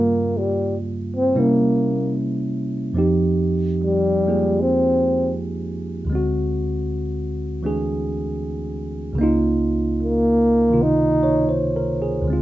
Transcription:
Already playing: G2 C#3 G3 A#3 F4
0.38 G3
1.16 C4
1.35 C3 G3 A#3 C#4 E4
1.39 A#3
2.93 F2 F3 C4 D#4
2.98 G4
3.83 G3
4.27 G#3 A#3 F4 G#4
4.61 C4
6.05 D2 D3
6.10 G#3 C4
6.15 F#4
7.63 E3 A3 D4 G#4
9.13 C#2 C#3
9.18 A#3 D#4
9.23 F4
10.03 A#3
10.70 C3 D#3 F4
10.82 D#4
11.23 C#5
11.49 C5
11.76 A#4
12.02 G#4
12.21 D2 D3
12.28 G#3 C4
12.33 F4

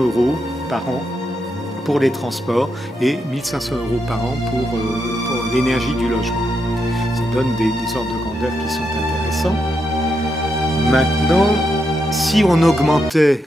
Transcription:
Already playing: C#2 F3 C#4 A#4 A#5
0.19 D#2 F4
0.42 C#4
0.65 F2 A#3
0.89 C#4
1.12 F#2 F4
1.35 C#4
1.57 G#2 A#3
1.80 C#4
2.02 F4
2.24 C#4
2.48 A#3
2.70 C#4
2.94 A#2 F4 D#5
3.18 C#4
3.38 A#1 A#2 A#3 F4 D5
3.84 F5
4.77 D6
5.98 A#5
6.77 A5
7.17 A#5
8.35 D#2 A#3 G4 A5
9.47 G5
12.50 F5
12.89 D#2 A#3 F#4 D#5

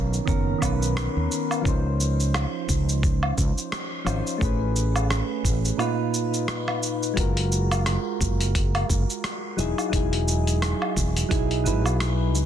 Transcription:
Already playing: B1 D#3 B3 C#4 A#4
0.13 shaker
0.25 F#1 D#3 B3 C#4 A#4, kick, shaker
0.58 B1 D#3 B3, kick, low woodblock
0.62 C#4 B4, shaker
0.82 shaker
0.97 cross-stick, shaker
1.17 D#2
1.32 shaker
1.51 low woodblock, shaker
1.61 C#2 F3 C#4, kick
1.66 D#4 C5, shaker
2.00 shaker
2.20 shaker
2.34 cross-stick, low woodblock, shaker
2.69 C#2, kick, shaker
2.89 shaker
3.03 kick, shaker
3.23 low woodblock
3.38 C#2, kick, shaker
3.58 shaker
3.72 cross-stick, shaker
4.05 G#1 F3 C#4 D#4 C5, low woodblock, shaker
4.27 shaker
4.38 A1 A3 C#4, kick, shaker
4.42 G#4 B4
4.76 shaker
4.96 low woodblock, shaker
5.10 cross-stick, shaker
5.44 A1, kick, shaker
5.65 shaker
5.77 A#2 D#4 F4 B4, low woodblock, shaker
6.14 shaker
6.34 shaker
6.48 cross-stick, shaker
6.68 cross-stick, low woodblock
6.83 shaker
7.03 shaker
7.14 F#1 G#3 F4, kick, closed hi-hat
7.18 F#4 A#4, shaker
7.37 closed hi-hat
7.52 shaker
7.71 closed hi-hat, low woodblock, shaker
7.86 cross-stick, closed hi-hat, shaker
8.21 F#1, kick, shaker
8.41 closed hi-hat, shaker
8.55 kick, closed hi-hat, shaker
8.75 closed hi-hat, low woodblock
8.89 F#1, kick, shaker
9.10 shaker
9.24 cross-stick, closed hi-hat, shaker
9.57 E1 F#3 D#4 E4 G#4, shaker
9.78 low woodblock, shaker
9.89 E1 F#3 D#4, kick, closed hi-hat
9.94 E4 G#4, shaker
10.13 closed hi-hat
10.28 shaker
10.47 closed hi-hat, shaker
10.62 cross-stick, closed hi-hat, shaker
10.82 low woodblock
10.97 E1, kick, shaker
11.17 closed hi-hat, shaker
11.29 B1 F#3 D#4 E4 G#4, kick, closed hi-hat, shaker
11.51 closed hi-hat
11.64 G#1 F#3 D#4 E4 B4, shaker
11.85 B1, low woodblock, shaker
12.00 cross-stick, closed hi-hat, shaker
12.35 C#2, shaker

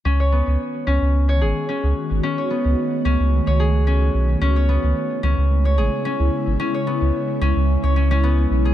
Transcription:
0.05 C#2 D#3 G#3 B3 C#4 F#4
0.20 C#5
0.32 B3
0.47 C#2
0.87 C#2 C#4
1.02 C#2
1.29 C#5
1.41 G#1 G#4
1.69 C#4
1.84 C#2
2.11 G#1
2.23 A3 C#4
2.38 C#5
2.50 B3
2.65 C#2
3.05 C#2 C#4
3.20 C#2
3.47 C#2 C#5
3.60 G#4
3.87 C#4
4.14 B1
4.41 C#2 C#3 G#3 C#4 E4
4.56 C#5
4.69 B3
4.84 C#2
5.23 C#2 C#4
5.38 C#2
5.65 C#5
5.78 G#1 G#4
6.05 C#4
6.20 C#2
6.47 G#1
6.60 C#4
6.74 C#5
6.87 B3
7.02 C#2
7.41 C#2 C#4
7.56 C#2
7.84 C#2 C#5
7.96 C#4
8.11 C#4
8.23 B3
8.51 B1
8.65 G#4

